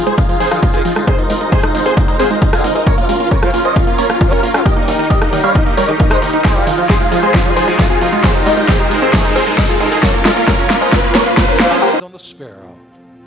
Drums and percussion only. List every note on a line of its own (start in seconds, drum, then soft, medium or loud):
0.07 closed hi-hat medium
0.18 kick loud
0.18 closed hi-hat medium
0.29 closed hi-hat medium
0.40 open hi-hat loud
0.51 cross-stick medium
0.51 closed hi-hat medium
0.63 kick loud
0.63 closed hi-hat medium
0.74 closed hi-hat medium
0.85 open hi-hat medium
0.96 cross-stick medium
0.96 closed hi-hat medium
1.07 kick loud
1.07 closed hi-hat medium
1.19 closed hi-hat medium
1.30 open hi-hat loud
1.41 closed hi-hat medium
1.52 kick loud
1.52 closed hi-hat medium
1.64 cross-stick medium
1.64 closed hi-hat medium
1.75 open hi-hat medium
1.86 closed hi-hat medium
1.97 kick loud
1.97 closed hi-hat medium
2.08 closed hi-hat medium
2.19 open hi-hat loud
2.31 closed hi-hat medium
2.42 kick loud
2.42 closed hi-hat medium
2.53 cross-stick medium
2.53 closed hi-hat medium
2.64 open hi-hat medium
2.75 closed hi-hat medium
2.87 kick loud
2.87 closed hi-hat medium
2.98 closed hi-hat medium
3.09 open hi-hat loud
3.20 closed hi-hat medium
3.31 kick loud
3.31 closed hi-hat medium
3.43 cross-stick medium
3.43 closed hi-hat soft
3.54 open hi-hat loud
3.65 closed hi-hat medium
3.76 kick loud
3.76 closed hi-hat medium
3.87 closed hi-hat medium
3.98 open hi-hat loud
4.10 cross-stick medium
4.10 closed hi-hat medium
4.21 kick loud
4.21 closed hi-hat medium
4.32 closed hi-hat medium
4.43 open hi-hat medium
4.54 cross-stick medium
4.54 closed hi-hat medium
4.66 kick loud
4.66 closed hi-hat medium
4.77 closed hi-hat medium
4.88 open hi-hat loud
4.99 closed hi-hat medium
5.10 kick loud
5.10 closed hi-hat medium
5.22 cross-stick medium
5.22 closed hi-hat soft
5.33 open hi-hat loud
5.44 closed hi-hat soft
5.55 kick loud
5.55 closed hi-hat medium
5.66 closed hi-hat soft
5.77 open hi-hat loud
5.89 closed hi-hat soft
6.00 kick loud
6.00 closed hi-hat medium
6.11 cross-stick medium
6.11 closed hi-hat soft
6.22 open hi-hat medium
6.33 closed hi-hat medium
6.45 kick loud
6.45 snare soft
6.45 closed hi-hat medium
6.56 closed hi-hat medium
6.67 open hi-hat loud
6.78 closed hi-hat medium
6.89 kick loud
6.89 snare medium
6.89 closed hi-hat medium
7.01 closed hi-hat soft
7.12 open hi-hat medium
7.23 closed hi-hat soft
7.34 kick loud
7.34 snare medium
7.34 closed hi-hat medium
7.45 closed hi-hat soft
7.57 open hi-hat loud
7.68 closed hi-hat medium
7.79 kick loud
7.79 snare medium
7.79 closed hi-hat medium
7.90 closed hi-hat medium
8.01 open hi-hat medium
8.13 closed hi-hat soft
8.24 kick loud
8.24 snare medium
8.24 closed hi-hat medium
8.35 closed hi-hat medium
8.46 open hi-hat loud
8.57 closed hi-hat medium
8.69 kick loud
8.69 snare medium
8.69 closed hi-hat medium
8.80 closed hi-hat soft
8.91 open hi-hat medium
9.02 closed hi-hat medium
9.13 kick loud
9.13 snare medium
9.13 closed hi-hat medium
9.25 closed hi-hat medium
9.36 open hi-hat loud
9.47 closed hi-hat medium
9.58 kick loud
9.58 snare medium
9.58 closed hi-hat medium
9.69 closed hi-hat medium
9.81 open hi-hat medium
9.92 closed hi-hat soft
10.03 kick loud
10.03 snare medium
10.03 closed hi-hat medium
10.14 closed hi-hat medium
10.25 snare medium
10.25 open hi-hat loud
10.37 closed hi-hat medium
10.48 kick loud
10.48 snare medium
10.48 closed hi-hat medium
10.59 closed hi-hat medium
10.70 snare medium
10.70 open hi-hat medium
10.81 closed hi-hat medium
10.93 kick loud
10.93 snare medium
10.93 closed hi-hat medium
11.04 closed hi-hat medium
11.15 snare medium
11.15 open hi-hat loud
11.26 closed hi-hat medium
11.37 kick loud
11.37 snare medium
11.37 closed hi-hat medium
11.49 closed hi-hat medium
11.60 snare medium
11.60 open hi-hat medium
11.71 closed hi-hat medium